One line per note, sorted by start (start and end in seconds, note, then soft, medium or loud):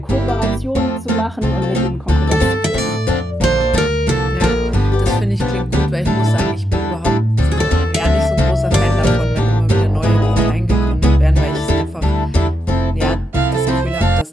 0.09 0.62 G1 medium
0.09 0.28 C3 medium
0.09 0.28 G3 medium
0.09 0.28 A#3 medium
0.09 0.28 E4 medium
0.09 0.27 G4 medium
0.28 0.42 A#3 soft
0.28 0.42 E4 medium
0.28 0.41 G4 medium
0.42 0.53 C3 medium
0.42 0.53 G3 medium
0.42 0.53 A#3 medium
0.42 0.53 E4 medium
0.42 0.54 G4 medium
0.75 1.28 F2 medium
0.75 0.95 F3 medium
0.75 0.95 A3 medium
0.75 0.95 C4 medium
0.75 0.96 F4 medium
0.75 0.96 A4 medium
1.08 1.19 F3 medium
1.08 1.19 A3 medium
1.08 1.20 C4 medium
1.08 1.20 F4 medium
1.08 1.20 A4 medium
1.41 1.95 C2 medium
1.41 1.61 F3 medium
1.41 1.62 A3 medium
1.41 1.61 C4 medium
1.41 1.61 F4 medium
1.41 1.61 A4 medium
1.62 1.74 C4 soft
1.62 1.75 F4 medium
1.62 1.75 A4 medium
1.75 1.86 F3 medium
1.75 1.86 A3 medium
1.75 1.86 C4 medium
1.75 1.86 F4 medium
1.75 1.86 A4 medium
2.08 2.40 D2 medium
2.08 2.27 D3 medium
2.08 2.27 F3 medium
2.08 2.28 C4 medium
2.08 2.27 D4 medium
2.08 2.26 A4 medium
2.27 2.39 C4 medium
2.27 2.40 D4 soft
2.27 2.40 A4 medium
2.27 2.64 A4 medium
2.40 2.73 G2 medium
2.40 2.51 D3 medium
2.40 2.52 F3 loud
2.40 2.52 C4 medium
2.40 2.52 D4 medium
2.40 2.52 A4 loud
2.64 2.78 E5 loud
2.73 3.06 A2 medium
2.73 2.94 D3 medium
2.73 2.94 F3 medium
2.73 2.94 C4 medium
2.73 2.94 D4 medium
2.73 2.95 A4 medium
2.78 3.29 D5 medium
3.07 3.39 F2 medium
3.07 3.18 D3 medium
3.07 3.18 F3 medium
3.07 3.18 C4 medium
3.07 3.18 D4 loud
3.07 3.19 A4 medium
3.40 3.72 A#1 medium
3.40 3.60 D3 medium
3.40 3.60 F3 medium
3.40 3.60 A#3 medium
3.40 3.60 D4 medium
3.40 3.59 A4 medium
3.40 3.73 C5 medium
3.60 3.73 A#3 soft
3.60 3.74 D4 soft
3.60 3.73 A4 medium
3.73 4.06 D2 medium
3.73 3.84 D3 medium
3.73 3.85 F3 medium
3.73 3.85 A#3 medium
3.73 3.85 D4 medium
3.73 3.85 A4 loud
3.78 4.09 A#4 medium
4.07 4.39 C2 medium
4.07 4.27 D3 medium
4.07 4.27 F3 medium
4.07 4.27 A#3 medium
4.07 4.27 D4 medium
4.07 4.27 A4 medium
4.07 4.42 A4 medium
4.40 4.72 A#1 medium
4.40 4.51 D3 medium
4.40 4.51 F3 medium
4.40 4.51 A#3 loud
4.40 4.51 D4 loud
4.40 4.51 A4 loud
4.40 4.67 A#4 medium
4.73 5.05 G1 medium
4.73 4.92 D3 medium
4.73 4.92 F3 medium
4.73 4.92 B3 medium
4.73 4.92 D4 medium
4.73 4.91 G4 medium
4.92 5.05 B3 soft
4.92 5.06 D4 medium
4.92 5.05 G4 medium
5.06 5.39 A1 medium
5.06 5.17 D3 medium
5.06 5.17 F3 medium
5.06 5.17 B3 medium
5.06 5.17 D4 medium
5.06 5.17 G4 medium
5.40 5.72 B1 medium
5.40 5.60 D3 medium
5.40 5.60 F3 medium
5.40 5.60 B3 medium
5.40 5.60 D4 medium
5.40 5.60 G4 medium
5.72 6.05 D2 medium
5.72 5.83 D3 medium
5.72 5.83 F3 medium
5.72 5.84 B3 medium
5.72 5.84 D4 medium
5.72 5.84 G4 medium
6.05 6.38 A2 medium
6.05 6.25 D3 medium
6.05 6.25 G3 medium
6.05 6.25 D4 medium
6.05 6.25 E4 medium
6.05 6.24 A4 medium
6.26 6.38 D4 soft
6.26 6.38 E4 medium
6.26 6.38 A4 medium
6.38 6.71 G2 medium
6.38 6.49 D3 medium
6.38 6.50 G3 medium
6.38 6.50 D4 medium
6.38 6.50 E4 medium
6.38 6.50 A4 loud
6.71 7.04 E2 medium
6.71 6.92 D3 medium
6.71 6.92 G3 medium
6.71 6.92 D4 medium
6.71 6.92 E4 medium
6.71 6.93 A4 medium
7.04 7.37 A2 medium
7.04 7.16 D3 medium
7.04 7.16 G3 medium
7.04 7.16 D4 medium
7.04 7.16 E4 medium
7.04 7.16 A4 medium
7.37 7.70 D2 medium
7.37 7.57 D3 medium
7.37 7.57 F3 medium
7.37 7.57 C4 medium
7.37 7.57 D4 medium
7.37 7.56 A4 medium
7.52 7.59 G#4 medium
7.57 7.70 C4 soft
7.57 7.70 D4 medium
7.57 7.71 A4 medium
7.57 7.90 A4 medium
7.71 8.04 E2 medium
7.71 7.82 D3 medium
7.71 7.82 F3 medium
7.71 7.82 C4 medium
7.71 7.82 D4 medium
7.71 7.82 A4 loud
7.94 8.68 E5 medium
8.04 8.37 D2 medium
8.04 8.24 D3 medium
8.04 8.25 F3 medium
8.04 8.25 C4 medium
8.04 8.25 D4 medium
8.04 8.25 A4 medium
8.38 8.70 C2 medium
8.38 8.49 D3 medium
8.38 8.49 F3 medium
8.38 8.49 C4 loud
8.38 8.49 D4 medium
8.38 8.49 A4 medium
8.71 9.03 G1 medium
8.71 8.90 D3 medium
8.71 8.90 F3 medium
8.71 8.90 A#3 medium
8.71 8.91 D4 medium
8.71 8.89 G4 medium
8.71 9.03 D5 loud
8.90 9.03 A#3 medium
8.90 9.04 D4 medium
8.90 9.03 G4 medium
9.04 9.36 A#1 medium
9.04 9.15 D3 medium
9.04 9.15 F3 medium
9.04 9.15 A#3 medium
9.04 9.15 D4 medium
9.04 9.15 G4 medium
9.04 9.36 A#4 medium
9.37 9.69 A1 medium
9.37 9.57 D3 medium
9.37 9.57 F3 medium
9.37 9.57 A#3 medium
9.37 9.58 D4 medium
9.37 9.58 G4 medium
9.70 10.02 G1 loud
9.70 9.81 D3 medium
9.70 9.81 F3 medium
9.70 9.81 A#3 medium
9.70 9.81 D4 medium
9.70 9.82 G4 loud
10.03 10.35 G#1 medium
10.03 10.22 D3 medium
10.03 10.22 G#3 medium
10.03 10.22 B3 medium
10.03 10.23 E4 medium
10.03 10.21 G#4 medium
10.22 10.37 B3 soft
10.22 10.36 E4 medium
10.22 10.35 G#4 medium
10.36 10.69 A1 loud
10.36 10.47 D3 medium
10.36 10.48 G#3 loud
10.36 10.48 B3 medium
10.36 10.48 E4 medium
10.36 10.48 G#4 loud
10.69 11.02 B1 medium
10.69 10.90 D3 medium
10.69 10.90 G#3 medium
10.69 10.90 B3 medium
10.69 10.90 E4 medium
10.69 10.90 G#4 medium
11.02 11.34 C#2 loud
11.02 11.13 D3 medium
11.02 11.14 G#3 medium
11.02 11.14 B3 loud
11.02 11.14 E4 medium
11.02 11.14 G#4 loud
11.35 11.67 D2 medium
11.35 11.55 D3 medium
11.35 11.55 G3 medium
11.35 11.55 D4 medium
11.35 11.55 E4 medium
11.35 11.54 A4 medium
11.55 11.68 D4 soft
11.55 11.68 E4 medium
11.55 11.68 A4 medium
11.68 12.00 E2 medium
11.68 11.79 D3 medium
11.68 11.80 G3 medium
11.68 11.80 D4 medium
11.68 11.80 E4 medium
11.68 11.80 A4 loud
12.01 12.34 D2 medium
12.01 12.22 D3 medium
12.01 12.22 G3 medium
12.01 12.23 D4 medium
12.01 12.23 E4 medium
12.01 12.23 A4 medium
12.34 12.67 E2 medium
12.34 12.45 D3 medium
12.34 12.46 G3 medium
12.34 12.46 D4 medium
12.34 12.46 E4 loud
12.34 12.46 A4 loud
12.67 13.21 F1 medium
12.67 12.88 F3 medium
12.67 12.88 C4 medium
12.67 12.89 E4 medium
12.67 12.89 A4 medium
13.00 13.12 F3 medium
13.00 13.12 C4 medium
13.00 13.12 E4 medium
13.00 13.12 A4 medium
13.34 13.87 C2 medium
13.34 13.54 F3 medium
13.34 13.54 C4 medium
13.34 13.54 E4 medium
13.34 13.53 A4 medium
13.34 13.53 F5 medium
13.54 13.66 C4 soft
13.54 13.67 E4 medium
13.54 13.67 A4 medium
13.54 13.70 A4 medium
13.67 13.78 F3 medium
13.67 13.79 C4 medium
13.67 13.79 E4 medium
13.67 13.79 A4 medium
13.67 13.87 C5 medium
13.88 14.03 E5 medium
14.01 14.21 F1 medium
14.01 14.21 F3 medium
14.01 14.21 C4 medium
14.01 14.21 D4 medium
14.01 14.21 A4 medium
14.01 14.21 F5 medium